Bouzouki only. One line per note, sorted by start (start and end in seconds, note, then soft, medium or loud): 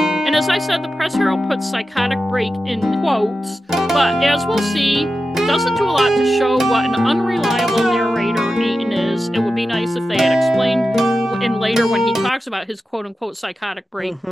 0.00 3.24 D#4 medium
3.72 3.77 F4 medium
3.77 3.84 G4 medium
3.89 4.57 F4 medium
4.58 5.36 G#4 medium
5.37 5.98 A#4 medium
5.98 6.53 G#4 medium
6.60 7.38 G4 medium
7.44 7.50 G#4 medium
7.50 7.58 G4 medium
7.59 7.67 F4 medium
7.68 7.76 G4 medium
7.78 8.39 F4 medium
8.37 9.13 C#4 medium
10.19 10.99 E4 medium
10.98 11.76 G4 medium
11.76 12.15 A#4 loud
12.15 12.29 G4 medium